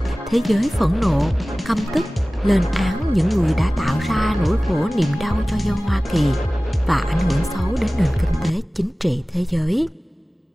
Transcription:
Already playing: A#1 C#3 A#3 C#4 D#4 F4 G#4 C#5
0.05 cross-stick, snare, closed hi-hat
0.16 C#4 F4 G#4 C5
0.34 closed hi-hat
0.45 snare
0.63 closed hi-hat
0.73 G#1 C#4 F4 G#4 C#5, kick
0.91 A#1
1.02 snare, closed hi-hat
1.20 snare, closed hi-hat
1.31 A#1, kick
1.40 snare
1.48 C#4 F4 G#4 C5, closed hi-hat
1.59 snare, closed hi-hat
1.77 snare, closed hi-hat
1.87 C#4 F4 G#4 D#5
1.97 snare
2.06 closed hi-hat
2.16 A#1 G#4, kick, closed hi-hat
2.34 G#1, cross-stick
2.45 C#4 F4 G#4 C5
2.62 closed hi-hat
2.73 snare, closed hi-hat
3.02 C#4 F4 G#4 C#5, kick
3.19 C#2, closed hi-hat
3.31 closed hi-hat
3.48 closed hi-hat
3.59 C#4 F4 G#4 C5, kick
3.76 D#2, closed hi-hat
3.88 snare, closed hi-hat
4.06 closed hi-hat
4.16 A#1 C#4 F4 G#4 C#5
4.34 A#1, cross-stick
4.45 kick, closed hi-hat
4.63 cross-stick, snare
4.73 C#4 F4 G#4 C5
4.91 closed hi-hat
5.02 snare, closed hi-hat
5.30 G#1 C#4 F4 G#4 C#5, kick
5.48 A#1, closed hi-hat
5.59 closed hi-hat
5.77 closed hi-hat
5.87 C#4 F4 G#4 C5, kick
6.05 A#1 C#4 F4 G#4 C5, closed hi-hat
6.16 snare, closed hi-hat
6.33 closed hi-hat
6.44 C#4 F4 G#4 C5, kick
6.73 A#1, kick, closed hi-hat
6.91 G#1, cross-stick
7.01 C#4 F4 G#4 C5
7.19 closed hi-hat
7.30 snare, closed hi-hat
7.59 C#4 F4 G#4 C#5, kick
7.76 C#2, closed hi-hat
7.87 closed hi-hat
8.05 closed hi-hat
8.16 C#4 F4 G#4 C5, kick
8.33 D#2, closed hi-hat
8.45 snare, closed hi-hat

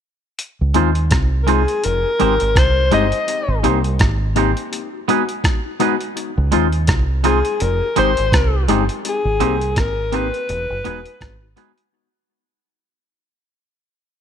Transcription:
0.39 closed hi-hat
0.61 C#2
0.74 D#2 G#3 C4 D#4 F4 C5, closed hi-hat
0.95 closed hi-hat
1.11 C2, kick, cross-stick, closed hi-hat
1.43 G#3 A#4
1.47 G#3 C4 D#4 F4 G#4 C5, closed hi-hat
1.68 closed hi-hat
1.84 F1 A#4, closed hi-hat
2.04 D#4 G4
2.20 G#1 G#3 C4 D#4 G4 C5, closed hi-hat
2.40 G#1, closed hi-hat
2.55 C2 C5, kick, cross-stick, closed hi-hat
2.77 D#4 G4
2.91 G1 G#3 C4 D#4 G4 C5 D#5, closed hi-hat
3.12 closed hi-hat
3.28 closed hi-hat
3.48 G#1
3.63 C2 G#3 A#3 C4 D#4 G4 C5, closed hi-hat
3.84 closed hi-hat
3.99 G#1, kick, cross-stick, closed hi-hat
4.35 G#3 A#3 C4 D#4 G4 C5, closed hi-hat
4.57 closed hi-hat
4.73 closed hi-hat
4.93 D#4 F#4
5.08 G#3 B3 D#4 F#4 G#4 B4, closed hi-hat
5.29 closed hi-hat
5.44 kick, cross-stick, closed hi-hat
5.65 D#4 F#4
5.80 G#3 B3 D#4 F#4 G#4 B4, closed hi-hat
6.01 closed hi-hat
6.17 closed hi-hat
6.38 C#2
6.52 D#2 G#3 C4 D#4 F4 C5, closed hi-hat
6.72 closed hi-hat
6.87 C2, kick, cross-stick, closed hi-hat
7.24 G#3 C4 D#4 F4 G#4 C5, closed hi-hat
7.45 closed hi-hat
7.60 F1 A#4, closed hi-hat
7.82 D#4 G4
7.96 G#1 G#3 C4 D#4 G4 C5, closed hi-hat
8.17 G#1, closed hi-hat
8.32 C2, kick, cross-stick, closed hi-hat
8.53 D#4 G4
8.68 G1 G#3 C4 D#4 G4 C5, closed hi-hat
8.89 closed hi-hat
9.05 G#4, closed hi-hat
9.25 G#1
9.40 C2 A#3 C4 D#4 G4 C5, closed hi-hat
9.61 closed hi-hat
9.76 G#1 A#4, kick, cross-stick, closed hi-hat
10.12 A#3 C4 D#4 G4 B4 C5, closed hi-hat
10.34 closed hi-hat
10.49 E1, closed hi-hat
10.70 F#1 D#4 F#4
10.84 E1 G#3 B3 D#4 F#4 G#4 B4, closed hi-hat
11.06 closed hi-hat
11.21 G#1, kick, cross-stick, closed hi-hat
11.42 D#4 F#4
11.56 G#3 B3 D#4 F#4 G#4 B4, closed hi-hat
11.78 closed hi-hat

